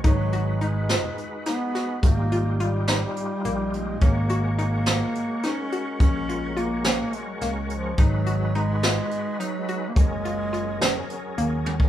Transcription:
<<
  \new Staff \with { instrumentName = "Tonewheel organ" } { \time 7/8 \key gis \dorian \tempo 4 = 106 <gis dis' fis' b'>2.~ <gis dis' fis' b'>8 | <g dis' eis' g'>2.~ <g dis' eis' g'>8 | <gis fis' ais' cis''>2.~ <gis fis' ais' cis''>8~ | <gis fis' ais' cis''>2.~ <gis fis' ais' cis''>8 |
<gis dis' fis' b'>2.~ <gis dis' fis' b'>8 | <fis cis' gis' ais'>2.~ <fis cis' gis' ais'>8 | }
  \new Staff \with { instrumentName = "Synth arpeggio sound" } { \time 7/8 \key gis \dorian dis'8 fis'8 dis'8 eis'4 dis'8 fis'8~ | fis'8 eis'8 eis'8 dis'4 ais4 | cis'8 fis'8 dis'8 eis'4 dis'8 fis'8~ | fis'8 eis'8 eis'8 cis'4 ais4 |
dis'8 fis'8 dis'8 eis'4 dis'8 fis'8~ | fis'8 eis'8 eis'8 cis'4 ais4 | }
  \new Staff \with { instrumentName = "Bass clarinet" } { \clef bass \time 7/8 \key gis \dorian fis4 gis4 r8 b4 | ais4 g8 g4. gis8 | ais4 ais4. cis'4 | cis'4 ais8 ais4 r8 eis8 |
fis4 gis4. fis8.~ fis32 ais32 | gis2~ gis8 r4 | }
  \new Staff \with { instrumentName = "Fingered electric bass" } { \clef bass \time 7/8 \key gis \dorian gis,,2 r4. | gis,,2 r8 ais,,4 | gis,,2 r4. | ais,,2 r8 cis,4 |
gis,,2 r4. | fis,,2 r8 dis,4 | }
  \new DrumStaff \with { instrumentName = "Drums" } \drummode { \time 7/8 <hh bd>8 hh8 hh8 <hh sn>8 hh8 <hh sn>8 <hh sn>8 | <hh bd>8 hh8 hh8 <hh sn>8 hh8 hh8 hh8 | <hh bd>8 hh8 hh8 <hh sn>8 hh8 <hh sn>8 hh8 | <hh bd>8 hh8 hh8 <hh sn>8 hh8 <hh sn>8 hh8 |
<hh bd>8 hh8 hh8 <hh sn>8 hh8 hh8 hh8 | <hh bd>8 hh8 hh8 <hh sn>8 hh8 hh8 tommh16 bd16 | }
>>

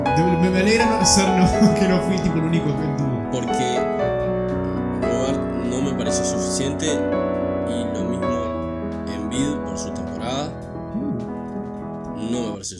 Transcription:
<<
  \new Staff \with { instrumentName = "Grand piano" } { \time 4/4 \key e \mixolydian \tempo 4 = 58 <b' gis''>8. <cis'' a''>16 <b' gis''>16 <a' fis''>16 <gis' e''>2 <a' fis''>16 <gis' e''>16 | <fis' d''>4 <gis' e''>4 <fis' d''>8. <d' b'>16 <e' cis''>4 | <e' cis''>4 <e' b'>2 r4 | }
  \new Staff \with { instrumentName = "Grand piano" } { \clef bass \time 4/4 \key e \mixolydian e,16 e16 gis16 b16 e'16 b16 gis16 e16 b,16 e16 gis16 b16 e'16 b16 gis16 e16 | b,,16 fis16 fis,16 b16 fis16 fis,16 b16 fis16 fis,16 fis16 fis,16 b16 fis16 fis,16 b16 fis16 | e,16 e16 gis16 b16 gis16 e16 b16 e16 b,16 e16 gis16 b16 gis16 e16 b16 e16 | }
>>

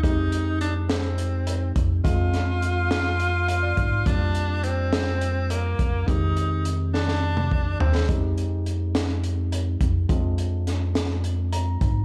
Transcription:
<<
  \new Staff \with { instrumentName = "Alto saxophone" } { \time 7/8 \key f \dorian \tempo 4 = 104 ees'4 d'8 c'4. r8 | f'2.~ f'8 | d'4 c'4. bes4 | ees'4 r8 d'4. c'8 |
r2. r8 | r2. r8 | }
  \new Staff \with { instrumentName = "Tine electric piano" } { \time 7/8 \key f \dorian << { r2. r8 | r2 r8 f''16 d''8. | r2. r8 | r2. r8 |
r2. r8 | r2 r8 bes''4 | } \\ { <aes c' ees' g'>2.~ <aes c' ees' g'>8 | <aes c' d' f'>2.~ <aes c' d' f'>8 | <g bes d' f'>2.~ <g bes d' f'>8 | <ees aes c' g'>2.~ <ees aes c' g'>8 |
<aes c' ees' g'>2.~ <aes c' ees' g'>8 | <aes c' d' f'>2.~ <aes c' d' f'>8 | } >> }
  \new Staff \with { instrumentName = "Analog synth bass" } { \clef bass \time 7/8 \key f \dorian f,2. f,8 | f,2. aes,8 | f,2. f,8 | f,2. ees,8 |
f,2. f,8 | f,2. aes,8 | }
  \new DrumStaff \with { instrumentName = "Drums" } \drummode { \time 7/8 <hh bd>8 hh8 hh8 <hh sn>8 hh8 hh8 <hh bd>8 | <hh bd>8 <hh sn>8 hh8 <hh sn>8 hh8 hh8 <hh bd>8 | <hh bd>8 hh8 hh8 <hh sn>8 hh8 hh8 <hh bd>8 | <hh bd>8 hh8 hh8 sn16 sn8 toml16 bd8 tomfh16 sn16 |
<hh bd>8 hh8 hh8 <hh sn>8 hh8 hh8 <hh bd>8 | <hh bd>8 hh8 <hh sn>8 <hh sn>8 hh8 hh8 <hh bd>8 | }
>>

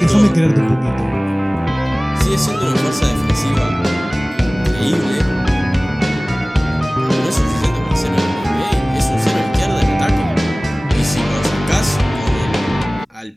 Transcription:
<<
  \new Staff \with { instrumentName = "Lead electric guitar" } { \time 4/4 \key g \dorian \tempo 4 = 110 d''8 r2 r8 c''8 d''8~ | d''8 e''8 d''8 d''4 e''8 f''8 fis''8~ | fis''2 aes''8 fis''8 fis''8 f''8~ | f''8 ees''8 c''8 cis''8 c''8 bes'4 aes'8 |
g'2. r4 | r8 <bes' d''>8 <bes' d''>8 <bes' d''>8 <g' c''>8 <g' c''>8 <g' c''>8 a'8 | }
  \new Staff \with { instrumentName = "Clean electric guitar" } { \time 4/4 \key g \dorian c8 e8 c'8 e8 g8 c'8 e'8 g8 | d8 d8 d'8 d8 a8 d'8 f'8 a8 | b,8 fis8 d'8 fis8 b8 d'8 fis'8 b8 | ees8 ees8 ees'8 ees8 bes8 ees'8 ges'8 bes8 |
c8 e8 c'8 e8 g8 c'8 e'8 g8 | g,8 bes8 d'8 g8 bes8 g8 bes8 d'8 | }
  \new Staff \with { instrumentName = "Distorted electric guitar" } { \clef bass \time 4/4 \key g \dorian r1 | r1 | r1 | r1 |
r1 | <g, d g>4. <g, d g>4. <g, d g>4 | }
  \new Staff \with { instrumentName = "Picked electric bass" } { \clef bass \time 4/4 \key g \dorian c,8 r16 a,8 r16 c,8 g,8. e,16 c,8 d,8 | d,8 r16 c8 r16 d,8 a,,8. f,8 r16 d,16 r16 | b,,8 r16 aes,8 r16 b,,8 fis,8. d,8 r16 b,,16 r16 | ees,8 r16 c8 r16 ees,8 bes,,8. ges,8 r16 ees,16 r16 |
c,8 r16 a,8 r16 c,8 g,8. e,8 r16 d,16 r16 | g,,4.~ g,,16 g,,8 r16 e,,8 g,16 g,,16 bes,,16 r16 | }
  \new DrumStaff \with { instrumentName = "Drums" } \drummode { \time 4/4 r4 r4 r4 r4 | <hh bd>8 hh8 <hh sn>8 <hh bd>8 <hh bd>8 <hh bd>8 <hh sn>8 hh8 | <hh bd>8 <hh bd>8 <hh sn>8 <hh bd>8 <hh bd>8 <hh bd>8 <hh sn>8 hh8 | <hh bd>8 hh8 <hh sn>8 <hh bd>8 <hh bd>8 <hh bd>8 <hh sn>8 hh8 |
<hh bd>8 <hh bd>8 <hh sn>8 <hh bd>8 <hh bd>8 <hh bd>8 <hh sn>8 hh8 | <cymc bd>8 <cymr sn>8 <cymr sn>8 <bd cymr>8 <bd cymr>8 <bd cymr>8 <cymr sn>8 cymr8 | }
>>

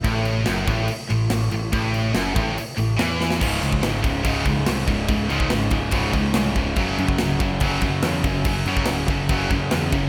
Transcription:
<<
  \new Staff \with { instrumentName = "Overdriven electric guitar" } { \clef bass \time 4/4 \key cis \minor \tempo 4 = 143 a,4 fis,8 a,8 r8 a,8 a,8 a,8 | a,4 fis,8 a,8 r8 a,8 e4 | <cis, gis, cis>8 <cis, gis, cis>8 <cis, gis, cis>8 <cis, gis, cis>8 <cis, gis, cis>8 <cis, gis, cis>8 <cis, gis, cis>8 <cis, gis, cis>8 | <cis, gis, cis>8 <cis, gis, cis>8 <cis, gis, cis>8 <cis, gis, cis>8 <cis, gis, cis>8 <cis, gis, cis>8 <cis, gis, cis>8 <cis, gis, cis>8 |
<fis, cis fis>8 <fis, cis fis>8 <fis, cis fis>8 <fis, cis fis>8 <fis, cis fis>8 <fis, cis fis>8 <fis, cis fis>8 <fis, cis fis>8 | <fis, cis fis>8 <fis, cis fis>8 <fis, cis fis>8 <fis, cis fis>8 <fis, cis fis>8 <fis, cis fis>8 <fis, cis fis>8 <fis, cis fis>8 | }
  \new Staff \with { instrumentName = "Distorted electric guitar" } { \clef bass \time 4/4 \key cis \minor a,4 fis,8 a,8 r8 a,8 a,8 a,8 | a,4 fis,8 a,8 r8 a,8 e4 | <cis, gis, cis>8 <cis, gis,>8 <cis, gis,>8 <cis, gis,>8 <cis, gis, cis>8 <cis, gis,>8 <cis, gis,>8 <cis, gis,>8 | <cis, gis,>8 <cis, gis, cis>8 <cis, gis,>8 <cis, gis,>8 <cis, gis, cis>8 <cis, gis,>8 <cis, gis,>8 <cis, gis,>8 |
<fis, cis fis>8 <fis, cis>8 <fis, cis>8 <fis, cis>8 <fis, cis fis>8 <fis, cis>8 <fis, cis>8 <fis, cis>8 | <fis, cis>8 <fis, cis fis>8 <fis, cis>8 <fis, cis>8 <fis, cis fis>8 <fis, cis>8 <fis, cis>8 <fis, cis>8 | }
  \new Staff \with { instrumentName = "Distorted electric guitar" } { \clef bass \time 4/4 \key cis \minor a,4 fis,8 a,8 r8 a,8 a,8 a,8 | a,4 fis,8 a,8 r8 a,8 e4 | <cis, gis, cis>8 <cis, gis,>8 <cis, gis,>8 <cis, gis,>8 <cis, gis, cis>8 <cis, gis,>8 <cis, gis,>8 <cis, gis,>8 | <cis, gis,>8 <cis, gis, cis>8 <cis, gis,>8 <cis, gis,>8 <cis, gis, cis>8 <cis, gis,>8 <cis, gis,>8 <cis, gis,>8 |
<fis, cis fis>8 <fis, cis>8 <fis, cis>8 <fis, cis>8 <fis, cis fis>8 <fis, cis>8 <fis, cis>8 <fis, cis>8 | <fis, cis>8 <fis, cis fis>8 <fis, cis>8 <fis, cis>8 <fis, cis fis>8 <fis, cis>8 <fis, cis>8 <fis, cis>8 | }
  \new Staff \with { instrumentName = "Picked electric bass" } { \clef bass \time 4/4 \key cis \minor a,,4 fis,,8 a,,8 r8 a,,8 a,,8 a,,8 | a,,4 fis,,8 a,,8 r8 a,,8 e,4 | cis,,8 cis,8 gis,,8 cis,,8 cis,,8 cis,8 bis,,8 cis,,8 | cis,,8 cis,8 gis,,8 cis,,8 cis,,8 cis,8 bis,,8 cis,,8 |
fis,,8 fis,8 cis,,8 fis,,8 fis,,8 fis,8 e,8 fis,,8 | fis,,8 fis,8 cis,,8 fis,,8 fis,,8 fis,8 e,8 fis,,8 | }
  \new DrumStaff \with { instrumentName = "Drums" } \drummode { \time 4/4 <cymc bd>8 cymc8 <cymc sn>8 <cymc bd>8 cymc8 cymc8 <cymc sn>8 cymc8 | <cymc bd>8 cymc8 <cymc sn>8 <cymc bd>8 cymc8 cymc8 <cymc sn>8 sn16 sn16 | <cymc bd>8 cymc16 bd16 <cymc sn>8 <cymc bd>8 <cymc bd>8 <cymc bd>8 <cymc sn>8 <cymc bd>8 | <cymc bd>8 cymc16 bd16 <cymc sn>8 <cymc bd>8 <cymc bd>8 <cymc bd>8 <cymc sn>8 <cymc bd>8 |
<cymc bd>8 cymc16 bd16 <cymc sn>8 <cymc bd>8 <cymc bd>8 <cymc bd>8 <cymc sn>8 <cymc bd>8 | <cymc bd>8 cymc16 bd16 <cymc sn>8 <cymc bd>8 <cymc bd>8 <cymc bd>8 <cymc sn>8 <cymc bd>8 | }
>>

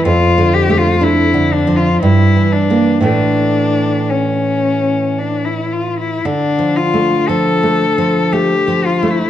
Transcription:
<<
  \new Staff \with { instrumentName = "Cello" } { \time 3/4 \key d \minor \tempo 4 = 58 f'8 g'16 f'16 e'8 d'16 f'16 e'8 d'8 | d'4 cis'4 d'16 e'16 f'16 e'16 | d'8 f'8 a'4 g'8 f'16 e'16 | }
  \new Staff \with { instrumentName = "Nylon-string guitar" } { \clef bass \time 3/4 \key d \minor \tuplet 3/2 { f,8 d8 a8 d'8 d8 f8 g,8 e8 <e bes>8 } | <a, e a>2. | \tuplet 3/2 { d8 f8 a8 f8 a8 f8 a8 f8 a8 } | }
>>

